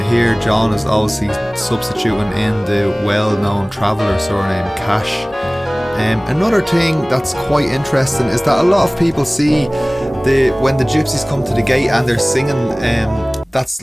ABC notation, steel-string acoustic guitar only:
X:1
M:4/4
L:1/8
Q:"Swing" 1/4=179
K:Ebm
V:1 name="Steel-string acoustic guitar"
[G,,_F,B,E] z [G,,F,B,E] z [G,,F,B,E] z [G,,F,B,E] z | [=B,,^D,^G,^C] z [B,,D,G,C] z [B,,D,G,C] z [B,,D,G,C] z | [B,,A,=D=G] z [B,,A,DG] z [B,,A,DG] z [B,,A,DG] z | [E,=G,B,=D] z [E,G,B,D] z [E,G,B,D] z [E,G,B,D] z |
[F,CEA] z [F,CEA] z [B,,^F,A,=D] z [B,,F,A,D] z | [E,A,DG] z [E,A,DG] z [E,A,DG] z [E,A,DG] z | [G,B,_F=G] z [_G,B,F=G] z [_G,B,F=G] z [_G,B,F=G] z | [K:Bm] [B,DAc] z [B,DAc] z [B,DAc] z [B,DAc] z |
[^G,,F,B,D] z [G,,F,B,D] z [=G,B,=FA] z [G,B,FA] z | [F,CEA] z [F,CEA] z [F,CEA] z [F,CEA] z |]